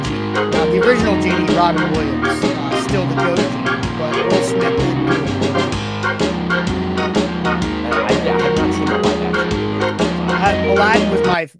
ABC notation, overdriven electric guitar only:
X:1
M:4/4
L:1/8
Q:"Swing" 1/4=127
K:Ab
V:1 name="Overdriven electric guitar" clef=bass
[A,,E,]2 [A,,F,] [A,,F,] [A,,_G,]2 [A,,F,] [A,,F,] | [E,,B,,]2 [E,,C,] [E,,C,] [E,,D,]2 [E,,C,] [E,,C,] | [E,,B,,]2 [E,,C,] [E,,C,] [E,,D,]2 [E,,C,] [E,,C,] | [A,,E,]2 [A,,F,] [A,,F,] [A,,_G,]2 [A,,F,] [A,,F,] |
[A,,E,]2 [A,,F,] [A,,F,] [A,,_G,]2 [A,,F,] [A,,F,] | [A,,E,]2 [A,,F,] [A,,F,] [A,,_G,]2 [A,,F,] [A,,F,] |]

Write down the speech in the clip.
genie. Now, the original genie, Robin Williams, uh, still the GOAT genie, but Will Smith did do a good genie. I, I did. I have not seen the live action remake of. Uh, Uh, Aladdin was my